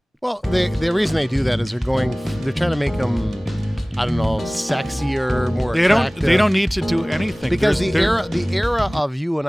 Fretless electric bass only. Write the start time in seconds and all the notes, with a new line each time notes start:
0.44 G#1
1.05 G#1
1.21 muted fretless electric bass stroke
1.36 G#1
1.82 muted fretless electric bass stroke
1.94 G#1
2.10 muted fretless electric bass stroke
2.25 G#1
2.41 muted fretless electric bass stroke
2.56 D#2
2.72 muted fretless electric bass stroke
2.87 G1
3.01 G#2
3.17 G#1
3.32 muted fretless electric bass stroke
3.46 G#1
3.78 muted fretless electric bass stroke
3.92 G1
4.07 D#2
4.84 C2
5.15 muted fretless electric bass stroke
5.30 F#1
5.90 F#1
6.21 F#1
6.67 muted fretless electric bass stroke
6.81 F#1
6.97 muted fretless electric bass stroke
7.12 F#1
7.28 muted fretless electric bass stroke
7.42 C#2
7.58 muted fretless electric bass stroke
7.72 F1
7.88 F#2
8.03 F#1
8.18 muted fretless electric bass stroke
8.33 F#1
8.63 muted fretless electric bass stroke
8.79 F1
8.93 C#2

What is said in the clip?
well, the the reason they do that is they're going. They're trying to make them. I don't know, sexier, more. They don't. They don't need to do anything because There's- the era the era of you and